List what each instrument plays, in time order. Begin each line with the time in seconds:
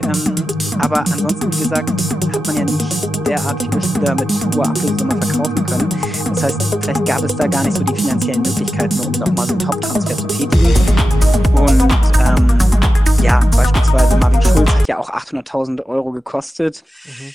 Already playing: synth drone G#2 D#3
0.03 synth arpeggio sound F#3, closed hi-hat, mid tom
0.14 synth arpeggio sound F#3, open hi-hat
0.26 synth arpeggio sound G#3, closed hi-hat, mid tom
0.37 synth arpeggio sound F#3, closed hi-hat
0.49 synth arpeggio sound G#4, closed hi-hat
0.60 synth arpeggio sound G#3, open hi-hat
0.72 synth arpeggio sound A#3, closed hi-hat, mid tom
0.83 synth arpeggio sound B3, closed hi-hat
0.95 synth arpeggio sound A#3, closed hi-hat
1.06 synth arpeggio sound F#3, open hi-hat
1.18 synth arpeggio sound G#3, closed hi-hat
1.29 synth arpeggio sound G#3, closed hi-hat
1.41 synth arpeggio sound G#4, closed hi-hat, mid tom
1.52 synth arpeggio sound G#3, open hi-hat
1.64 synth arpeggio sound B3, closed hi-hat
1.75 synth arpeggio sound B3, closed hi-hat
1.87 synth arpeggio sound F#3, closed hi-hat, mid tom
1.99 synth arpeggio sound F#3, open hi-hat
2.11 synth arpeggio sound G#3, closed hi-hat, mid tom
2.22 synth arpeggio sound F#3, closed hi-hat
2.34 synth arpeggio sound G#4, closed hi-hat
2.45 synth arpeggio sound G#3, open hi-hat
2.57 synth arpeggio sound A#3, closed hi-hat, mid tom
2.68 synth arpeggio sound B3, open hi-hat
2.80 synth arpeggio sound A#3, closed hi-hat
2.91 synth arpeggio sound F#3, open hi-hat
3.03 synth arpeggio sound G#3, closed hi-hat
3.14 synth arpeggio sound G#3, closed hi-hat
3.26 synth arpeggio sound G#4, closed hi-hat, mid tom
3.37 synth arpeggio sound G#3, open hi-hat
3.49 synth arpeggio sound B3, closed hi-hat
3.60 synth arpeggio sound B3, closed hi-hat
3.72 synth arpeggio sound F#3, closed hi-hat, mid tom
3.83 synth arpeggio sound F#3, open hi-hat
3.95 synth arpeggio sound G#3, closed hi-hat, mid tom
4.06 synth arpeggio sound F#3, closed hi-hat
4.18 synth arpeggio sound G#4, closed hi-hat
4.29 synth arpeggio sound G#3, open hi-hat
4.41 synth arpeggio sound A#3, closed hi-hat, mid tom
4.52 synth arpeggio sound B3, closed hi-hat
4.64 synth arpeggio sound A#3, closed hi-hat
4.75 synth arpeggio sound F#3, open hi-hat
4.88 synth arpeggio sound G#3, closed hi-hat
4.99 synth arpeggio sound G#3, closed hi-hat
5.11 synth arpeggio sound G#4, closed hi-hat, mid tom
5.22 synth arpeggio sound G#3, open hi-hat
5.34 synth arpeggio sound B3, closed hi-hat
5.45 synth arpeggio sound B3, closed hi-hat
5.57 synth arpeggio sound F#3, closed hi-hat, mid tom
5.68 synth arpeggio sound F#3, open hi-hat
5.80 synth arpeggio sound G#3, closed hi-hat, mid tom
5.91 synth arpeggio sound F#3, closed hi-hat
6.03 synth arpeggio sound G#4, closed hi-hat
6.14 synth arpeggio sound G#3, open hi-hat
6.26 synth arpeggio sound A#3, closed hi-hat, mid tom
6.37 synth arpeggio sound B3, open hi-hat
6.49 synth arpeggio sound A#3, closed hi-hat
6.60 synth arpeggio sound F#3, open hi-hat
6.72 synth arpeggio sound G#3, closed hi-hat
6.83 synth arpeggio sound G#3, closed hi-hat
6.95 synth arpeggio sound G#4, closed hi-hat, mid tom
7.06 synth arpeggio sound G#3, open hi-hat
7.18 synth arpeggio sound B3, closed hi-hat
7.29 synth arpeggio sound B3, closed hi-hat
7.41 synth arpeggio sound F#3, closed hi-hat, mid tom
7.52 synth arpeggio sound F#3, open hi-hat
7.64 synth arpeggio sound G#3, closed hi-hat, mid tom
7.75 synth arpeggio sound F#3, closed hi-hat
7.87 synth arpeggio sound G#4, closed hi-hat
7.99 synth arpeggio sound G#3, open hi-hat
8.11 synth arpeggio sound A#3, closed hi-hat, mid tom
8.22 synth arpeggio sound B3, closed hi-hat
8.34 synth arpeggio sound A#3, closed hi-hat
8.45 synth arpeggio sound F#3, open hi-hat
8.57 synth arpeggio sound G#3, closed hi-hat
8.68 synth arpeggio sound G#3, closed hi-hat
8.80 synth arpeggio sound G#4, closed hi-hat, mid tom
8.91 synth arpeggio sound G#3, open hi-hat
9.03 synth arpeggio sound B3, closed hi-hat
9.14 synth arpeggio sound B3, closed hi-hat
9.26 synth arpeggio sound F#3, closed hi-hat, mid tom
9.37 synth arpeggio sound F#3, open hi-hat
9.49 synth arpeggio sound G#3, closed hi-hat, mid tom
9.60 synth arpeggio sound F#3, closed hi-hat
9.72 synth arpeggio sound G#4, closed hi-hat
9.83 synth arpeggio sound E4, open hi-hat
9.95 synth arpeggio sound G#3, closed hi-hat, mid tom
10.06 synth arpeggio sound E4, open hi-hat
10.18 synth arpeggio sound G#3, closed hi-hat
10.29 synth arpeggio sound G#3, open hi-hat
10.41 synth arpeggio sound B3, closed hi-hat
10.52 synth drone G#2 D#3, synth arpeggio sound G#3, kick, closed hi-hat, crash, impact, shaker
10.64 synth arpeggio sound A#3, closed hi-hat, shaker
10.75 sub bass G#1, synth arpeggio sound F#3, open hi-hat, mid tom, shaker
10.87 sub bass G#1, synth arpeggio sound G#3, closed hi-hat, mid tom, shaker
10.99 synth arpeggio sound G#3, kick, clap, closed hi-hat, shaker
11.11 synth arpeggio sound G#4, closed hi-hat, shaker
11.22 sub bass G#1, synth arpeggio sound D#4, open hi-hat, shaker
11.34 sub bass G#1, synth arpeggio sound G#3, closed hi-hat, mid tom, shaker
11.45 synth arpeggio sound G#3, kick, closed hi-hat, shaker
11.57 synth arpeggio sound D#4, closed hi-hat, mid tom, shaker
11.68 sub bass G#1, synth arpeggio sound A#3, open hi-hat, shaker
11.80 sub bass G#1, synth arpeggio sound B3, closed hi-hat, shaker
11.91 synth arpeggio sound G#3, kick, clap, closed hi-hat, shaker
12.03 synth arpeggio sound D#4, closed hi-hat, shaker
12.14 sub bass G#1, synth arpeggio sound D#4, open hi-hat, shaker
12.26 sub bass G#1, synth arpeggio sound G#3, closed hi-hat, mid tom, shaker
12.37 synth arpeggio sound G#3, kick, closed hi-hat, shaker
12.49 synth arpeggio sound A#3, closed hi-hat, shaker
12.60 sub bass G#1, synth arpeggio sound F#3, open hi-hat, mid tom, shaker
12.72 sub bass G#1, synth arpeggio sound G#3, closed hi-hat, mid tom, shaker
12.83 synth arpeggio sound G#3, kick, clap, closed hi-hat, shaker
12.95 synth arpeggio sound G#4, closed hi-hat, shaker
13.06 sub bass G#1, synth arpeggio sound D#4, open hi-hat, shaker
13.18 sub bass G#1, synth arpeggio sound G#3, closed hi-hat, mid tom, shaker
13.29 synth arpeggio sound G#3, kick, closed hi-hat, shaker
13.41 synth arpeggio sound D#4, closed hi-hat, mid tom, shaker
13.52 sub bass G#1, synth arpeggio sound A#3, open hi-hat, shaker
13.64 sub bass G#1, synth arpeggio sound B3, closed hi-hat, shaker
13.75 synth arpeggio sound G#3, kick, clap, open hi-hat, shaker
13.88 synth arpeggio sound D#4, closed hi-hat, shaker
13.99 sub bass G#1, synth arpeggio sound D#4, open hi-hat, shaker
14.11 sub bass G#1, synth arpeggio sound G#3, closed hi-hat, mid tom, shaker
14.22 synth arpeggio sound G#3, kick, closed hi-hat, shaker
14.34 synth arpeggio sound A#3, closed hi-hat, shaker
14.45 sub bass G#1, synth arpeggio sound F#3, open hi-hat, mid tom, shaker
14.57 sub bass G#1, synth arpeggio sound G#3, closed hi-hat, mid tom, shaker
14.68 synth arpeggio sound G#3, kick, clap, closed hi-hat, shaker
14.80 synth arpeggio sound G#4, closed hi-hat, shaker